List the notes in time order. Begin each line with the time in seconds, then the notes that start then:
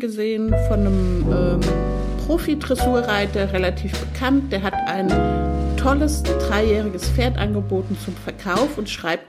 0.46 G1, brush sweep
0.51 B4 E5
1.22 D3 G3 B3
1.27 F#3
1.61 brush sweep, snare, hi-hat pedal
1.67 F#4 B4 D5
2.42 D2
2.77 D2 D5 F#5, brush sweep, snare
2.81 B4
3.93 brush sweep, snare, hi-hat pedal
4.73 G5, muted upright bass stroke
5.05 D#3, brush sweep, snare
5.09 C#2 G#3 B3 G#4 B4 F5
5.16 F4
6.25 F4 C#5, brush sweep, snare, hi-hat pedal
6.29 G#4
6.65 D#2
7.02 C2, snare
7.40 G#1, brush sweep
8.55 brush sweep, snare, hi-hat pedal